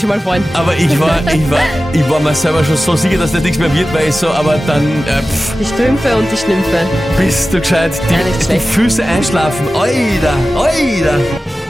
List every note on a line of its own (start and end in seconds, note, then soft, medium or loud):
0.32 0.41 F1 soft
0.32 1.41 F3 soft
0.32 0.58 C4 soft
0.32 4.69 A4 soft
0.32 4.69 C5 soft
0.32 4.68 F5 soft
0.61 0.69 F1 soft
0.61 0.69 F4 soft
1.44 1.53 F1 soft
1.44 1.70 C4 soft
1.44 2.52 C4 medium
1.73 1.81 F1 soft
1.73 1.82 F4 soft
2.28 2.37 F1 soft
2.28 2.36 F4 soft
2.54 2.64 F1 soft
2.54 3.64 A3 soft
2.54 2.80 C4 soft
2.83 2.91 F1 soft
2.83 2.91 F4 soft
3.63 3.73 F1 soft
3.63 4.18 G3 soft
3.63 3.90 C4 soft
3.91 3.99 F1 soft
3.91 3.99 F4 soft
4.18 4.73 F3 soft
4.45 4.53 F1 soft
4.45 4.54 F4 soft
4.71 4.81 A1 soft
4.71 5.80 A3 medium
4.71 4.98 C#4 soft
4.71 8.96 A4 soft
4.71 9.11 C#5 soft
4.71 8.96 C#5 soft
4.71 9.10 E5 soft
5.00 5.10 A1 soft
5.00 5.08 E4 soft
5.83 5.92 A1 soft
5.83 6.09 C#4 soft
5.83 6.92 E4 medium
6.11 6.19 A1 soft
6.11 6.19 E4 soft
6.65 6.74 A1 soft
6.65 6.73 E4 soft
6.92 7.00 A1 soft
6.92 7.17 C#4 soft
6.92 7.99 C#4 medium
7.20 7.29 A1 soft
7.20 7.28 E4 soft
8.01 8.10 A1 soft
8.01 8.54 B3 medium
8.01 8.27 C#4 soft
8.30 8.38 A1 soft
8.30 8.38 E4 soft
8.56 9.10 A3 medium
8.84 8.92 A1 soft
8.84 8.92 E4 soft
9.10 9.19 C#2 medium
9.10 9.37 C#4 medium
9.10 9.92 F4 medium
9.10 11.37 G#4 soft
9.10 11.37 C#5 soft
9.10 11.37 F5 soft
9.39 9.48 C#2 soft
9.39 9.47 F4 soft
9.93 10.19 D#4 medium
10.20 10.29 C#2 medium
10.20 10.45 C#4 soft
10.20 10.74 F4 medium
10.47 10.56 C#2 soft
10.47 10.55 F4 soft
10.75 11.28 F4 medium
11.01 11.09 C#2 soft
11.01 11.11 F4 soft
11.29 11.37 C#2 medium
11.29 11.37 C#4 medium